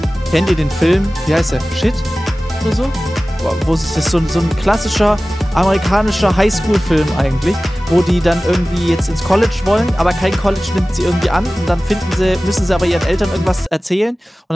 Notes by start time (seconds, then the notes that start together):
0.03 E3 A3 C4 G4 E5 G5, kick, closed hi-hat, shaker
0.14 E2 C5, closed hi-hat, mid tom, shaker
0.26 E2 C5, open hi-hat, ride
0.37 E2 C5 A5, closed hi-hat, shaker
0.48 kick, clap, closed hi-hat, shaker
0.59 E2 C5, closed hi-hat, shaker
0.70 E2 A4 F#5, open hi-hat, ride
0.81 E2 C5, closed hi-hat, mid tom, shaker
0.93 A4 F#5, kick, closed hi-hat, shaker
1.04 E2 C5, closed hi-hat, shaker
1.15 E1 C5 A5, open hi-hat, ride
1.26 E2 C5, closed hi-hat, shaker
1.38 kick, clap, closed hi-hat, mid tom, shaker
1.49 E2 E5 G5, closed hi-hat, mid tom, shaker
1.60 E2 C5, open hi-hat, ride
1.71 E2 C5, closed hi-hat, shaker
1.82 A4 C5 A5, kick, closed hi-hat, shaker
1.94 E2 C5, closed hi-hat, mid tom, shaker
2.05 E2 C5, open hi-hat, ride
2.15 E2 G5 B5, closed hi-hat, shaker
2.27 C5, kick, clap, closed hi-hat, shaker
2.38 E2 C5, closed hi-hat, shaker
2.49 E2 E5 G5, open hi-hat, ride
2.60 E2 C5, closed hi-hat, mid tom, shaker
2.72 E5 G5, kick, closed hi-hat, shaker
2.83 E2 C5, clap, closed hi-hat, shaker
2.94 E1 G5 B5, open hi-hat, mid tom, ride
3.06 E2 C5, closed hi-hat, shaker
3.16 kick, clap, closed hi-hat, shaker
3.28 E2 E5 G5, closed hi-hat, shaker
3.39 E2 C5, open hi-hat, ride
3.50 E2 C5, closed hi-hat, shaker
3.61 A3 D4 F#4 C5 E5, kick, closed hi-hat, shaker
3.73 D2 A4, closed hi-hat, mid tom, shaker
3.84 D2 A4, open hi-hat, ride
3.95 D2 D5 F#5, closed hi-hat, shaker
4.06 A4, kick, clap, closed hi-hat, shaker
4.17 D2 A4, closed hi-hat, shaker
4.29 D2 F#4 D5, open hi-hat, ride
4.40 D2 A4, closed hi-hat, mid tom, shaker
4.51 F#4 D5, kick, closed hi-hat, shaker
4.62 D2 A4, closed hi-hat, shaker
4.73 D1 D5 F#5, open hi-hat, ride
4.84 D2 A4, closed hi-hat, shaker
4.96 A4, kick, clap, closed hi-hat, mid tom, shaker
5.06 D2 F#4 D5, closed hi-hat, mid tom, shaker
5.18 D2 A4, open hi-hat, ride
5.29 D2 A4, closed hi-hat, shaker
5.40 C4 D5 F#5, kick, closed hi-hat, shaker
5.52 D2 A4, closed hi-hat, mid tom, shaker
5.63 D2 A4, open hi-hat, ride
5.74 D2 D5 F#5, closed hi-hat, shaker
5.85 A4, kick, clap, closed hi-hat, shaker
5.96 D2 A4, closed hi-hat, shaker
6.08 D2 C5 E5, open hi-hat, ride
6.19 D2 A4, closed hi-hat, mid tom, shaker
6.30 D5 F#5, kick, closed hi-hat, shaker
6.41 D2 A4, clap, closed hi-hat, shaker
6.52 D1 F#5 A5, open hi-hat, mid tom, ride
6.64 D2 A4, closed hi-hat, shaker
6.75 A4, kick, snare, clap, closed hi-hat, shaker
6.85 D2 A5 C6, snare, closed hi-hat, shaker
6.97 D2 A4, open hi-hat, ride
7.08 D2 A4, snare, closed hi-hat, shaker
7.19 G3 B3 D5 F#5, kick, closed hi-hat, shaker
7.31 E2 B4, closed hi-hat, mid tom, shaker
7.42 E2 B4, open hi-hat, ride
7.53 E2 E5 G5, closed hi-hat, shaker
7.64 B4, kick, clap, closed hi-hat, shaker
7.75 E2 B4, closed hi-hat, shaker
7.87 E2 G4 E5, open hi-hat, ride
7.98 E2 B4, closed hi-hat, mid tom, shaker
8.09 G4 E5, kick, closed hi-hat, shaker
8.20 E2 B4, closed hi-hat, shaker
8.32 E1 E5 G5, open hi-hat, ride
8.43 E2 B4, closed hi-hat, shaker
8.54 B4, kick, clap, closed hi-hat, mid tom, shaker
8.65 E2 G4 E5, closed hi-hat, mid tom, shaker
8.76 E2 B4, open hi-hat, ride
8.87 E2 B4, closed hi-hat, shaker
8.99 E5 G5, kick, closed hi-hat, shaker
9.10 E2 B4, closed hi-hat, mid tom, shaker
9.21 E2 B4, open hi-hat, ride
9.32 E2 F#5 A5, closed hi-hat, shaker
9.43 B4, kick, clap, closed hi-hat, shaker
9.55 E2 B4, closed hi-hat, shaker
9.66 E2 D5 F#5, open hi-hat, ride
9.77 E2 B4, closed hi-hat, mid tom, shaker
9.88 D5 F#5, kick, closed hi-hat, shaker
9.99 E2 B4, clap, closed hi-hat, shaker
10.11 E1 F#5 A5, open hi-hat, mid tom, ride
10.21 E2 B4, shaker
10.33 B4, kick, clap, closed hi-hat, shaker
10.44 E2 D5 F#5, closed hi-hat, shaker
10.56 E2 B4, open hi-hat, ride
10.67 E2 B4, closed hi-hat, shaker
10.77 D5 F#5, kick, closed hi-hat, shaker
10.89 E2 B4, closed hi-hat, mid tom, shaker
11.00 E2 B4, open hi-hat, ride
11.11 E2 E5 G5, closed hi-hat, shaker
11.22 B4, kick, clap, closed hi-hat, shaker
11.34 E2 B4, closed hi-hat, shaker
11.45 E2 G4 E5, open hi-hat, ride
11.56 E2 B4, closed hi-hat, mid tom, shaker
11.66 G4 E5, kick, closed hi-hat, shaker
11.79 E2 B4, closed hi-hat, shaker
11.90 E1 E5 G5, open hi-hat, ride
12.00 E2 B4, closed hi-hat, shaker
12.12 B4, kick, clap, closed hi-hat, mid tom, shaker
12.23 E2 G4 E5, closed hi-hat, mid tom, shaker
12.35 E2 B4, open hi-hat, ride
12.46 E2 B4, closed hi-hat, shaker
12.57 G4 E5, kick, closed hi-hat, shaker
12.68 E2 E4, closed hi-hat, mid tom, shaker
12.79 E2 E4, open hi-hat, ride
12.91 E2 D5 F#5, closed hi-hat, shaker
13.02 E4, kick, clap, closed hi-hat, shaker
13.13 E2 E4, closed hi-hat, shaker
13.24 E2 B4 D5, open hi-hat, ride
13.35 E2 E4, closed hi-hat, mid tom, shaker
13.47 B4 D5, kick, closed hi-hat, shaker
13.58 E2 E4, clap, closed hi-hat, shaker